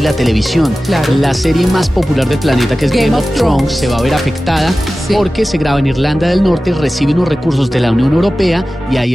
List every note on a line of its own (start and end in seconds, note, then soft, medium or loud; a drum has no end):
0.00 0.24 D#1 medium
0.00 0.25 D#3 medium
0.00 0.91 C4 loud
0.00 0.17 D4 loud
0.00 0.43 F4 loud
0.00 0.25 G4 loud
0.00 0.43 G4 loud
0.00 0.19 C5 medium
0.00 0.25 D5 medium
0.06 0.16 D#3 medium
0.06 0.16 D#4 medium
0.06 0.16 G4 medium
0.06 0.76 A#4 medium
0.06 0.15 C5 loud
0.06 0.16 D5 medium
0.06 0.16 A#5 medium
0.06 closed hi-hat soft
0.10 closed hi-hat medium
0.13 closed hi-hat medium
0.17 0.25 D#3 medium
0.17 0.32 D4 medium
0.17 0.25 D#4 medium
0.17 0.25 G4 medium
0.17 0.23 A#4 medium
0.17 0.25 D5 medium
0.17 0.25 F5 medium
0.26 1.81 B1 medium
0.26 1.81 B3 medium
0.26 0.93 B3 medium
0.26 1.81 D#4 medium
0.26 0.45 D#4 loud
0.26 0.93 F#4 medium
0.26 0.93 A#4 medium
0.26 0.33 A#4 medium
0.26 0.93 C#5 medium
0.26 0.93 D#5 medium
0.26 kick loud
0.26 closed hi-hat medium
0.37 1.15 F#4 loud
0.46 0.56 D#4 medium
0.46 0.59 A#4 medium
0.46 cross-stick medium
0.46 closed hi-hat medium
0.57 0.65 D#4 loud
0.65 0.95 D#4 loud
0.65 closed hi-hat medium
0.76 0.91 A#4 loud
0.76 closed hi-hat medium
0.85 1.61 B4 medium
0.85 open hi-hat loud
0.96 1.10 B3 medium
0.96 1.10 F#4 medium
0.96 1.10 A#4 medium
0.96 1.10 C#5 medium
0.96 1.10 D#5 loud
0.96 cross-stick medium
0.96 clap soft
1.04 1.24 D#4 loud
1.04 clap loud
1.04 closed hi-hat medium
1.15 2.00 F#4 loud
1.24 1.35 D#4 medium
1.24 1.31 F#4 medium
1.24 closed hi-hat medium
1.35 1.43 D#4 loud
1.35 1.41 F#4 medium
1.35 kick medium
1.44 1.59 B3 medium
1.44 1.74 D#4 loud
1.44 1.51 F4 loud
1.44 1.59 F#4 medium
1.44 1.59 A#4 medium
1.44 1.59 C#5 medium
1.44 1.59 F#5 loud
1.44 closed hi-hat medium
1.55 1.60 F4 medium
1.55 1.69 A#4 loud
1.63 1.72 B3 medium
1.63 1.72 F#4 medium
1.63 1.72 A#4 medium
1.63 3.46 B4 medium
1.63 1.72 C#5 medium
1.63 1.72 G#5 loud
1.63 closed hi-hat medium
1.67 closed hi-hat medium
1.70 closed hi-hat medium
1.74 1.82 B3 medium
1.74 1.89 D#4 medium
1.74 1.82 F#4 medium
1.74 1.82 A#4 medium
1.74 1.81 C#5 medium
1.74 1.82 D#5 medium
1.83 3.38 G1 medium
1.83 2.50 G3 medium
1.83 3.38 G3 medium
1.83 3.38 A#3 medium
1.83 2.50 D4 medium
1.83 2.02 D4 loud
1.83 4.16 F4 medium
1.83 2.50 A4 medium
1.83 2.50 A#4 medium
1.83 2.50 F5 medium
1.83 3.38 A5 medium
1.83 kick loud
1.83 closed hi-hat medium
1.94 2.72 F4 loud
2.02 2.13 D4 medium
2.02 cross-stick medium
2.02 closed hi-hat medium
2.13 2.22 D4 loud
2.22 2.52 D4 loud
2.22 closed hi-hat medium
2.33 3.11 G4 loud
2.33 closed hi-hat medium
2.42 3.20 A4 medium
2.42 open hi-hat loud
2.52 2.67 G3 medium
2.52 2.67 D4 medium
2.52 2.67 A4 medium
2.52 2.67 A#4 medium
2.52 2.67 F5 loud
2.52 cross-stick medium
2.61 2.81 D4 loud
2.61 clap loud
2.61 closed hi-hat medium
2.72 3.90 F4 loud
2.81 2.91 D4 medium
2.81 2.94 C5 loud
2.81 closed hi-hat medium
2.92 3.00 D4 loud
2.92 cross-stick medium
2.92 clap soft
3.00 3.16 G3 medium
3.00 3.30 D4 loud
3.00 3.16 D4 medium
3.00 3.16 A4 medium
3.00 3.16 A#4 medium
3.00 3.16 G5 loud
3.00 closed hi-hat medium
3.11 5.47 G4 loud
3.20 3.29 G3 medium
3.20 3.29 D4 medium
3.20 3.98 A4 medium
3.20 3.29 A4 medium
3.20 3.29 A#4 medium
3.20 3.29 C5 medium
3.20 3.29 A5 medium
3.20 closed hi-hat soft
3.24 closed hi-hat medium
3.27 closed hi-hat medium
3.31 3.38 G3 medium
3.31 3.50 D4 medium
3.31 3.38 D4 medium
3.31 3.38 A4 medium
3.31 3.37 A#4 medium
3.31 3.39 A#4 medium
3.31 3.38 F5 medium
3.39 4.16 D1 medium
3.39 4.17 D3 medium
3.39 4.07 D3 medium
3.39 4.17 A3 medium
3.39 4.95 C4 medium
3.39 3.59 C4 loud
3.39 4.07 D4 medium
3.39 4.07 A4 medium
3.39 3.47 A#4 medium
3.39 4.07 C5 medium
3.39 4.07 F5 medium
3.39 kick loud
3.39 closed hi-hat medium
3.51 4.35 D4 loud
3.59 3.70 C4 medium
3.59 3.66 C5 medium
3.59 cross-stick medium
3.59 closed hi-hat medium
3.70 3.79 C4 loud
3.70 3.76 C5 medium
3.79 4.09 C4 loud
3.79 closed hi-hat medium
3.90 4.68 F4 loud
3.90 closed hi-hat medium
3.99 4.76 A4 medium
3.99 open hi-hat loud
4.09 4.24 F3 medium
4.09 4.18 C4 medium
4.09 4.24 D#4 medium
4.09 4.24 G4 medium
4.09 4.24 A4 medium
4.09 4.15 C5 medium
4.09 4.24 F5 loud
4.09 cross-stick medium
4.09 clap soft
4.18 4.95 F1 medium
4.18 4.96 F3 medium
4.18 4.37 C4 loud
4.18 4.96 D#4 medium
4.18 4.96 A4 medium
4.18 4.25 C5 medium
4.18 clap loud
4.18 closed hi-hat medium
4.29 6.99 D#4 loud
4.38 4.48 C4 medium
4.38 closed hi-hat medium
4.48 4.57 C4 loud
4.48 kick medium
4.57 4.73 F3 medium
4.57 4.87 C4 loud
4.57 4.73 D#4 medium
4.57 4.73 G4 medium
4.57 4.73 A4 medium
4.57 4.73 G5 medium
4.57 snare medium
4.57 closed hi-hat medium
4.68 7.20 F4 loud
4.68 snare medium
4.77 4.86 F3 medium
4.77 4.86 D#4 medium
4.77 4.86 G4 medium
4.77 6.96 A4 medium
4.77 4.86 A4 medium
4.77 4.86 A5 medium
4.77 closed hi-hat soft
4.81 closed hi-hat medium
4.83 closed hi-hat medium
4.88 4.95 F3 medium
4.88 7.88 C4 medium
4.88 4.95 D#4 medium
4.88 4.95 G4 medium
4.88 4.95 A4 medium
4.88 4.95 F5 medium
4.88 snare medium
4.96 6.52 D#1 medium
4.96 5.64 D#3 medium
4.96 6.52 D#3 medium
4.96 5.64 D#4 medium
4.96 5.64 G4 medium
4.96 6.52 G4 medium
4.96 8.07 A#4 medium
4.96 5.64 D5 medium
4.96 6.52 D5 medium
4.96 5.64 F5 medium
4.96 sub drop medium
5.15 5.27 G3 medium
5.15 5.27 D4 medium
5.15 5.27 D#4 medium
5.15 5.28 A#4 medium
5.46 5.83 G3 medium
5.46 5.83 D4 medium
5.46 5.83 D#4 medium
5.46 5.84 A#4 medium
5.66 5.81 D#3 medium
5.66 5.81 D#4 medium
5.66 5.81 G4 medium
5.66 5.81 D5 medium
5.66 5.81 F5 medium
5.85 5.94 G3 medium
5.85 5.95 D4 medium
5.85 5.95 D#4 medium
5.85 5.95 A#4 medium
5.94 6.08 C5 medium
6.13 6.30 D#3 medium
6.13 6.25 G3 medium
6.13 6.25 D4 medium
6.13 6.30 D#4 medium
6.13 6.25 D#4 medium
6.13 6.30 G4 medium
6.13 6.26 A#4 medium
6.13 6.30 D5 medium
6.13 6.30 G5 medium
6.34 6.43 D#3 medium
6.34 6.43 D#4 medium
6.34 6.43 G4 medium
6.34 6.43 C5 medium
6.34 6.43 D5 medium
6.34 6.43 A#5 medium
6.44 6.52 D#3 medium
6.44 6.52 G3 medium
6.44 6.52 D4 medium
6.44 6.52 D#4 medium
6.44 6.52 G4 medium
6.44 6.50 A#4 medium
6.44 6.53 A#4 medium
6.44 6.52 D5 medium
6.44 6.52 F5 medium
6.53 8.09 B1 medium
6.53 7.20 B3 medium
6.53 8.09 B3 medium
6.53 8.09 D#4 medium
6.53 7.20 F#4 medium
6.53 7.21 A#4 medium
6.53 6.60 A#4 medium
6.53 7.20 C#5 medium
6.53 7.20 D#5 medium
6.72 6.84 F#3 medium
6.72 6.84 B3 medium
6.72 6.84 D#4 medium
6.72 6.87 A#4 medium
6.72 6.85 A#4 medium
7.03 7.40 F#3 medium
7.03 7.40 B3 medium
7.03 7.40 D#4 medium
7.03 7.41 A#4 loud
7.23 7.38 B3 medium
7.23 7.38 F#4 medium
7.23 7.38 A#4 medium
7.23 7.38 C#5 medium
7.23 7.38 D#5 medium
7.42 7.51 F#3 medium
7.42 7.52 B3 medium
7.42 7.52 D#4 medium
7.42 7.52 A#4 medium
7.52 7.58 F#4 medium
7.63 7.68 F#4 medium
7.70 7.82 F#3 medium
7.70 7.82 B3 medium
7.70 7.87 B3 medium
7.70 7.82 D#4 medium
7.70 7.78 F4 medium
7.70 7.87 F#4 medium
7.70 7.87 A#4 medium
7.70 7.83 A#4 medium
7.70 7.87 C#5 medium
7.70 7.87 F#5 medium
7.82 7.88 F4 medium
7.91 8.00 B3 medium
7.91 8.00 F#4 medium
7.91 8.00 A#4 medium
7.91 8.00 C#5 medium
7.91 8.00 G#5 medium
8.01 8.09 F#3 medium
8.01 8.09 B3 medium
8.01 8.09 D#4 medium
8.01 8.09 F#4 medium
8.01 8.09 A#4 medium
8.01 8.10 A#4 medium
8.01 8.09 C#5 medium
8.01 8.09 D#5 medium
8.10 9.03 G1 medium
8.10 9.03 G3 medium
8.10 8.77 G3 medium
8.10 9.03 A#3 medium
8.10 8.78 D4 medium
8.10 9.03 F4 medium
8.10 8.78 A4 medium
8.10 8.78 A#4 medium
8.10 8.78 F5 medium
8.10 9.03 A5 medium
8.29 8.40 G3 medium
8.29 8.41 A#3 medium
8.29 8.41 F4 medium
8.29 8.41 A4 medium
8.60 8.97 G3 medium
8.60 8.97 A#3 medium
8.60 8.97 F4 medium
8.60 8.98 A4 medium
8.80 8.95 G3 medium
8.80 8.95 D4 medium
8.80 8.95 A4 medium
8.80 8.95 A#4 medium
8.80 8.95 F5 medium
8.99 9.03 G3 medium
8.99 9.03 A#3 medium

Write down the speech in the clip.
la televisión. Claro. La serie más popular del planeta que es Game, Game of, of Thrones, Thrones. se va a ver afectada Sí. porque se graba en Irlanda del Norte, recibe unos recursos de la Unión Europea y ahí